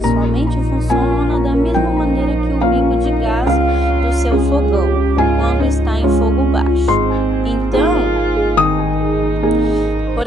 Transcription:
X:1
M:4/4
L:1/16
Q:1/4=70
K:Ab
V:1 name="Synth pluck"
B b b z B d b B b b B z b B z d | D d d z D F d D d d D z d D z F | A a a z A c a A a a A z a A z c |]
V:2 name="Analog synth pad"
[B,Fd]16 | [A,Fd]16 | [B,Ee]16 |]
V:3 name="Cello"
D2 E2 F2 D2 E4 D2 E2 | F4 A2 G2 F2 E2 D4 | C4 F4 E8 |]
V:4 name="Felt piano"
b4 a4 g4 f4 | f8 a8 | c'8 e'8 |]
V:5 name="Felt piano"
B,,4 [B,DF]4 F,4 [B,DF]4 | D,,4 [A,DF]4 A,,4 [A,DF]4 | A,,4 [B,EA]4 E,4 [B,EA]4 |]
V:6 name="Sub bass" clef=bass
B,,,16 | D,,16 | A,,,16 |]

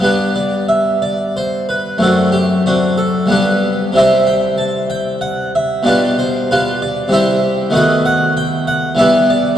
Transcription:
X:1
M:3/4
L:1/8
Q:1/4=94
K:G
V:1 name="Harpsichord"
[DGB] d e d c B | [DFA] G [CDF] A [DGB]2 | [Gce] g a g f e | [GBd] c [=FGB] d [Gce]2 |
[AB^d] f g f [GBe] =d |]
V:2 name="Harpsichord"
[G,,G,B,]6 | [F,,A,C]4 [G,,G,B,]2 | [C,G,CE]6 | [B,,G,D=F]4 [C,G,CE]2 |
[^D,A,B,F]4 [E,G,B,E]2 |]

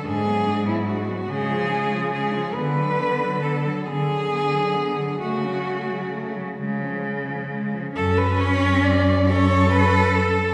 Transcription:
X:1
M:6/8
L:1/16
Q:3/8=45
K:F#m
V:1 name="Cello"
G3 E F2 G4 G2 | B4 A2 G6 | F6 z6 | A B c2 d2 c2 B2 A2 |]
V:2 name="Cello"
D B, D B, D B, C ^E C E C E | B, D B, D B, D B, D B, D B, D | A, C A, C A, C G, C G, C G, C | C6 A6 |]
V:3 name="Cello" clef=bass
G, F, G, F, G, F, G, ^E, G, E, G, E, | D, F, D, F, D, F, D, F, D, F, D, F, | A, F, A, F, A, F, G, ^E, G, E, G, E, | C12 |]
V:4 name="Cello" clef=bass
G,,6 C,6 | D,6 D,6 | C,6 C,6 | F,,12 |]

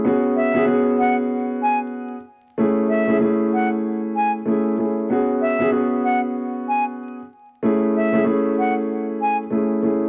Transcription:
X:1
M:4/4
L:1/16
Q:"Swing 16ths" 1/4=95
K:A
V:1 name="Flute"
z2 e2 z2 f z3 g z4 z | z2 e2 z2 f z3 g z4 z | z2 e2 z2 f z3 g z4 z | z2 e2 z2 f z3 g z4 z |]
V:2 name="Grand piano"
[B,CFG]3 [B,CFG] [B,CFG]8- [B,CFG] z3 | [A,CEG]3 [A,CEG] [A,CEG]6- [A,CEG] z [A,CEG]2 [A,CEG]2 | [B,CFG]3 [B,CFG] [B,CFG]8- [B,CFG] z3 | [A,CEG]3 [A,CEG] [A,CEG]6- [A,CEG] z [A,CEG]2 [A,CEG]2 |]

